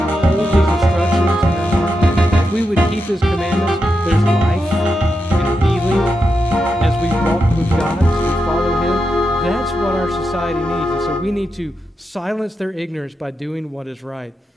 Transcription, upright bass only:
0.00 0.11 D#2 medium
0.23 0.47 D#2 medium
0.53 0.77 D#2 medium
0.83 1.31 F2 medium
1.42 1.66 F2 medium
1.73 1.96 F2 medium
2.03 2.14 F2 medium
2.17 2.28 F2 medium
2.32 2.43 F2 medium
2.77 2.88 F2 medium
3.22 3.70 F2 medium
3.82 4.06 F2 medium
4.11 4.35 G#2 medium
4.42 4.90 F2 medium
5.01 5.25 F2 medium
5.31 5.55 C2 loud
5.62 6.09 A#1 medium
6.21 6.45 A#1 medium
6.51 6.75 C#2 medium
6.81 7.29 A#1 medium
7.41 7.65 A#1 medium
7.71 7.95 C#2 medium
8.01 11.86 F1 medium

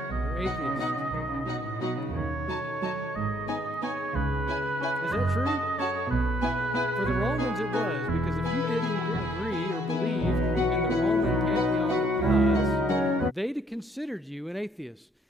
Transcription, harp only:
0.00 0.13 C#3 soft
0.00 0.27 F#3 soft
0.00 0.13 C#4 soft
0.00 0.13 E4 soft
0.00 0.62 F#4 soft
0.00 0.13 C#5 soft
0.12 1.12 B2 soft
0.28 1.28 F#3 soft
0.45 0.79 D#4 soft
0.63 0.95 F#4 soft
0.80 1.46 D#4 soft
1.13 2.16 B2 soft
1.29 3.16 F#3 soft
1.47 1.81 D#4 soft
1.64 1.98 F#4 soft
1.82 2.30 D#4 soft
1.99 2.65 F#4 soft
2.15 3.16 D#3 soft
2.31 3.46 D#4 soft
2.48 3.16 A4 soft
2.66 2.98 F#4 soft
2.82 4.16 D#5 soft
2.99 3.16 F#4 soft
3.15 4.16 G#2 soft
3.31 5.15 B3 soft
3.48 4.16 D#4 soft
3.65 3.98 G#4 soft
3.82 5.15 B4 soft
3.99 4.64 G#4 soft
4.16 5.15 C#3 soft
4.32 5.27 C#4 soft
4.48 5.15 E4 soft
4.65 4.97 G#4 soft
4.81 5.77 C#5 soft
4.98 5.15 G#4 soft
5.13 6.11 F#2 soft
5.29 6.12 C#4 soft
5.45 6.11 F#4 soft
5.62 5.94 A4 soft
5.79 6.11 C#5 soft
5.95 6.12 A4 soft
6.10 7.05 B2 soft
6.25 7.21 B3 soft
6.42 7.08 E4 soft
6.59 6.90 G#4 soft
6.75 7.73 B4 soft
6.91 7.55 G#4 soft
7.07 8.10 B2 soft
7.22 10.24 B3 soft
7.39 8.09 D#4 soft
7.56 7.90 G#4 soft
7.74 8.62 B4 soft
7.91 8.43 G#4 soft
8.08 9.15 E3 soft
8.26 9.33 E4 soft
8.44 9.51 G#4 soft
8.81 9.88 E5 soft
9.00 9.70 B4 soft
9.17 10.24 E3 soft
9.52 10.24 G#4 soft
9.71 10.06 B4 soft
9.89 10.25 E5 soft
10.07 10.56 B4 soft
10.23 11.21 B2 soft
10.40 11.06 B3 soft
10.57 10.90 B4 soft
10.74 11.73 F#5 soft
10.91 11.55 B4 soft
11.08 12.06 B3 soft
11.23 12.24 B2 soft
11.39 12.38 F#3 soft
11.74 12.72 F#5 soft
12.07 12.24 B3 soft
12.23 13.22 C#3 soft
12.39 13.04 F#3 soft
12.56 12.88 A#4 soft
12.73 13.32 F#5 soft
12.89 13.22 A#4 soft
13.05 13.32 F#3 soft
13.20 13.32 D#3 soft

